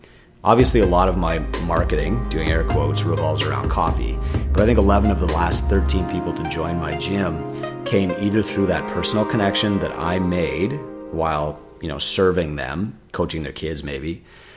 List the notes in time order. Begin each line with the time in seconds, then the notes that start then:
0.59 G#1 C3 G#3 G4 C5, kick, closed hi-hat
0.83 G#1 C5, kick
1.06 closed hi-hat
1.30 D#5, closed hi-hat
1.53 snare, closed hi-hat
1.77 G#1, kick
2.00 closed hi-hat
2.47 G#1, kick, closed hi-hat
2.70 G#2 F5, kick
2.94 closed hi-hat
3.17 C5, closed hi-hat
3.41 snare, closed hi-hat
3.64 G1, kick
3.87 G#1, kick, closed hi-hat
4.23 D#2
4.34 C#2 C#3 G#3 D#4 F4, kick, closed hi-hat
4.58 C#2 C#5, kick
4.81 closed hi-hat
5.05 F5, closed hi-hat
5.28 snare, closed hi-hat
5.52 C#2, kick
5.75 closed hi-hat
6.45 G5
6.92 F5
7.63 D#5
7.86 C#5
8.09 G#3 D#4 G4 A#4 C5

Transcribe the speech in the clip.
Obviously, a lot of my marketing, doing air quotes, revolves around coffee. But I think 11 of the last 13 people to join my gym came either through that personal connection that I made while, you know, serving them, coaching their kids maybe,